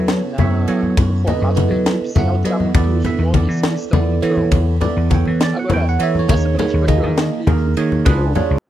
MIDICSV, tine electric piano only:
0, 0, Header, 1, 2, 480
1, 0, Start_track
1, 0, Tempo, 589971
1, 798, Time_signature, 6, 3, 24, 8
1, 6985, End_track
2, 0, Start_track
2, 0, Title_t, "Tine electric piano"
2, 0, Program_c, 0, 4
2, 0, Note_on_c, 0, 59, 58
2, 0, Note_on_c, 0, 64, 62
2, 0, Note_on_c, 0, 69, 56
2, 0, Note_on_c, 0, 71, 69
2, 77, Note_on_c, 0, 73, 63
2, 265, Note_off_c, 0, 59, 0
2, 265, Note_off_c, 0, 69, 0
2, 266, Note_off_c, 0, 64, 0
2, 266, Note_off_c, 0, 71, 0
2, 307, Note_off_c, 0, 73, 0
2, 308, Note_on_c, 0, 59, 66
2, 309, Note_on_c, 0, 69, 55
2, 313, Note_on_c, 0, 64, 59
2, 316, Note_on_c, 0, 73, 74
2, 326, Note_on_c, 0, 76, 91
2, 529, Note_off_c, 0, 59, 0
2, 529, Note_off_c, 0, 69, 0
2, 531, Note_off_c, 0, 64, 0
2, 533, Note_off_c, 0, 73, 0
2, 552, Note_on_c, 0, 64, 54
2, 553, Note_on_c, 0, 59, 69
2, 555, Note_off_c, 0, 76, 0
2, 555, Note_on_c, 0, 69, 60
2, 555, Note_on_c, 0, 73, 73
2, 986, Note_off_c, 0, 64, 0
2, 987, Note_off_c, 0, 59, 0
2, 988, Note_off_c, 0, 69, 0
2, 988, Note_off_c, 0, 73, 0
2, 1030, Note_on_c, 0, 64, 53
2, 1031, Note_on_c, 0, 59, 65
2, 1035, Note_on_c, 0, 69, 59
2, 1036, Note_on_c, 0, 71, 65
2, 1047, Note_on_c, 0, 75, 76
2, 1250, Note_off_c, 0, 64, 0
2, 1251, Note_off_c, 0, 59, 0
2, 1253, Note_off_c, 0, 69, 0
2, 1253, Note_off_c, 0, 71, 0
2, 1268, Note_on_c, 0, 59, 61
2, 1270, Note_on_c, 0, 64, 57
2, 1271, Note_on_c, 0, 71, 68
2, 1272, Note_on_c, 0, 69, 51
2, 1705, Note_off_c, 0, 59, 0
2, 1706, Note_off_c, 0, 64, 0
2, 1706, Note_off_c, 0, 71, 0
2, 1707, Note_off_c, 0, 69, 0
2, 1731, Note_off_c, 0, 75, 0
2, 1749, Note_on_c, 0, 59, 59
2, 1753, Note_on_c, 0, 69, 59
2, 1755, Note_on_c, 0, 76, 74
2, 1756, Note_on_c, 0, 64, 58
2, 1775, Note_on_c, 0, 78, 79
2, 1970, Note_off_c, 0, 59, 0
2, 1972, Note_off_c, 0, 69, 0
2, 1973, Note_off_c, 0, 64, 0
2, 1973, Note_off_c, 0, 76, 0
2, 1994, Note_on_c, 0, 59, 67
2, 1998, Note_on_c, 0, 64, 60
2, 2001, Note_on_c, 0, 69, 58
2, 2004, Note_on_c, 0, 75, 71
2, 2215, Note_off_c, 0, 78, 0
2, 2225, Note_off_c, 0, 59, 0
2, 2229, Note_off_c, 0, 64, 0
2, 2231, Note_off_c, 0, 69, 0
2, 2234, Note_on_c, 0, 59, 70
2, 2238, Note_on_c, 0, 64, 66
2, 2240, Note_on_c, 0, 74, 85
2, 2241, Note_on_c, 0, 69, 69
2, 2242, Note_off_c, 0, 75, 0
2, 2453, Note_off_c, 0, 59, 0
2, 2455, Note_off_c, 0, 64, 0
2, 2455, Note_off_c, 0, 74, 0
2, 2456, Note_off_c, 0, 69, 0
2, 2477, Note_on_c, 0, 59, 58
2, 2478, Note_on_c, 0, 64, 58
2, 2481, Note_on_c, 0, 69, 51
2, 2483, Note_on_c, 0, 71, 70
2, 2491, Note_on_c, 0, 76, 83
2, 2632, Note_off_c, 0, 76, 0
2, 2694, Note_off_c, 0, 59, 0
2, 2695, Note_off_c, 0, 64, 0
2, 2696, Note_off_c, 0, 69, 0
2, 2697, Note_off_c, 0, 71, 0
2, 2725, Note_on_c, 0, 59, 62
2, 2725, Note_on_c, 0, 64, 54
2, 2728, Note_on_c, 0, 69, 56
2, 2733, Note_on_c, 0, 74, 68
2, 3154, Note_off_c, 0, 59, 0
2, 3154, Note_off_c, 0, 64, 0
2, 3155, Note_off_c, 0, 69, 0
2, 3158, Note_off_c, 0, 74, 0
2, 3197, Note_on_c, 0, 59, 71
2, 3199, Note_on_c, 0, 64, 70
2, 3201, Note_on_c, 0, 74, 85
2, 3202, Note_on_c, 0, 69, 70
2, 3414, Note_off_c, 0, 59, 0
2, 3415, Note_off_c, 0, 64, 0
2, 3416, Note_off_c, 0, 69, 0
2, 3416, Note_off_c, 0, 74, 0
2, 3436, Note_on_c, 0, 64, 74
2, 3436, Note_on_c, 0, 69, 77
2, 3436, Note_on_c, 0, 73, 84
2, 3437, Note_on_c, 0, 59, 73
2, 3869, Note_off_c, 0, 64, 0
2, 3869, Note_off_c, 0, 69, 0
2, 3869, Note_off_c, 0, 73, 0
2, 3870, Note_off_c, 0, 59, 0
2, 3910, Note_on_c, 0, 59, 72
2, 3912, Note_on_c, 0, 69, 67
2, 3914, Note_on_c, 0, 64, 69
2, 3917, Note_on_c, 0, 74, 85
2, 4131, Note_off_c, 0, 59, 0
2, 4131, Note_off_c, 0, 69, 0
2, 4133, Note_off_c, 0, 64, 0
2, 4134, Note_off_c, 0, 74, 0
2, 4149, Note_on_c, 0, 64, 59
2, 4150, Note_on_c, 0, 59, 65
2, 4155, Note_on_c, 0, 69, 58
2, 4159, Note_on_c, 0, 73, 73
2, 4184, Note_on_c, 0, 79, 74
2, 4289, Note_off_c, 0, 79, 0
2, 4316, Note_on_c, 0, 71, 60
2, 4415, Note_off_c, 0, 71, 0
2, 4420, Note_on_c, 0, 74, 89
2, 4527, Note_off_c, 0, 74, 0
2, 4550, Note_on_c, 0, 78, 78
2, 4586, Note_off_c, 0, 59, 0
2, 4586, Note_off_c, 0, 64, 0
2, 4589, Note_off_c, 0, 69, 0
2, 4591, Note_off_c, 0, 73, 0
2, 4630, Note_on_c, 0, 59, 65
2, 4630, Note_on_c, 0, 64, 61
2, 4632, Note_on_c, 0, 69, 66
2, 4633, Note_on_c, 0, 73, 73
2, 4652, Note_off_c, 0, 78, 0
2, 4667, Note_on_c, 0, 79, 103
2, 4770, Note_off_c, 0, 79, 0
2, 4791, Note_on_c, 0, 78, 88
2, 4851, Note_off_c, 0, 59, 0
2, 4851, Note_off_c, 0, 64, 0
2, 4852, Note_off_c, 0, 69, 0
2, 4852, Note_off_c, 0, 73, 0
2, 4873, Note_on_c, 0, 59, 68
2, 4875, Note_on_c, 0, 64, 61
2, 4877, Note_on_c, 0, 73, 74
2, 4879, Note_on_c, 0, 69, 63
2, 4892, Note_off_c, 0, 78, 0
2, 4907, Note_on_c, 0, 76, 88
2, 5011, Note_off_c, 0, 76, 0
2, 5029, Note_off_c, 0, 73, 0
2, 5039, Note_on_c, 0, 73, 76
2, 5108, Note_off_c, 0, 73, 0
2, 5109, Note_on_c, 0, 58, 77
2, 5113, Note_on_c, 0, 63, 74
2, 5113, Note_on_c, 0, 68, 72
2, 5116, Note_off_c, 0, 59, 0
2, 5118, Note_off_c, 0, 64, 0
2, 5118, Note_on_c, 0, 73, 89
2, 5119, Note_off_c, 0, 69, 0
2, 5330, Note_off_c, 0, 58, 0
2, 5332, Note_off_c, 0, 63, 0
2, 5332, Note_off_c, 0, 68, 0
2, 5335, Note_off_c, 0, 73, 0
2, 5356, Note_on_c, 0, 58, 65
2, 5359, Note_on_c, 0, 63, 64
2, 5361, Note_on_c, 0, 73, 75
2, 5363, Note_on_c, 0, 68, 60
2, 5574, Note_off_c, 0, 58, 0
2, 5575, Note_off_c, 0, 63, 0
2, 5576, Note_off_c, 0, 73, 0
2, 5577, Note_off_c, 0, 68, 0
2, 5591, Note_on_c, 0, 58, 81
2, 5596, Note_on_c, 0, 63, 75
2, 5598, Note_on_c, 0, 68, 78
2, 5598, Note_on_c, 0, 75, 88
2, 6027, Note_off_c, 0, 58, 0
2, 6029, Note_off_c, 0, 63, 0
2, 6030, Note_off_c, 0, 68, 0
2, 6030, Note_off_c, 0, 75, 0
2, 6076, Note_on_c, 0, 63, 71
2, 6079, Note_on_c, 0, 58, 84
2, 6079, Note_on_c, 0, 68, 78
2, 6083, Note_on_c, 0, 70, 92
2, 6294, Note_off_c, 0, 63, 0
2, 6295, Note_off_c, 0, 58, 0
2, 6295, Note_off_c, 0, 68, 0
2, 6297, Note_off_c, 0, 70, 0
2, 6321, Note_on_c, 0, 58, 79
2, 6325, Note_on_c, 0, 63, 84
2, 6325, Note_on_c, 0, 68, 79
2, 6327, Note_on_c, 0, 73, 84
2, 6545, Note_off_c, 0, 68, 0
2, 6551, Note_on_c, 0, 65, 85
2, 6552, Note_on_c, 0, 62, 97
2, 6555, Note_on_c, 0, 68, 87
2, 6558, Note_on_c, 0, 71, 102
2, 6561, Note_off_c, 0, 58, 0
2, 6563, Note_off_c, 0, 63, 0
2, 6564, Note_off_c, 0, 73, 0
2, 6771, Note_off_c, 0, 65, 0
2, 6772, Note_off_c, 0, 62, 0
2, 6773, Note_off_c, 0, 68, 0
2, 6774, Note_off_c, 0, 71, 0
2, 6796, Note_on_c, 0, 62, 83
2, 6797, Note_on_c, 0, 68, 69
2, 6798, Note_on_c, 0, 65, 77
2, 6800, Note_on_c, 0, 73, 86
2, 6985, Note_off_c, 0, 62, 0
2, 6985, Note_off_c, 0, 65, 0
2, 6985, Note_off_c, 0, 68, 0
2, 6985, Note_off_c, 0, 73, 0
2, 6985, End_track
0, 0, End_of_file